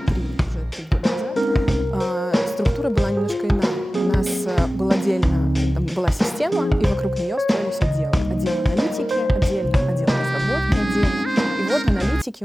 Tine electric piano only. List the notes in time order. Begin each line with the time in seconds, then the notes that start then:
Already playing: G#3 C4 C#4 F4
1.03 C5
1.36 G#3 C4 C#4 D#4 A#4
2.00 C5
2.33 C#5
2.65 A#4
2.97 C5
3.17 G#4
3.30 F4
3.62 F#4
3.94 F#3 A#3 C4 G#4
4.60 C4
5.23 F3 C4 D#4
6.52 F3 C4 D#4 G#4
6.84 C5
7.37 C#5
7.82 D#5
8.14 G3 A#3 D#4
8.47 C5
8.79 D#5
8.98 A#4
9.11 C5
9.75 C#5
10.68 G#3 C4 C#4
10.74 D#4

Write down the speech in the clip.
три, уже три года назад, э, структура была немножко иная. У нас э, был отдельно там была система, и вокруг нее строились отделы. Отдел аналитики отдельно, отдел разработки отдельно. И вот аналитики,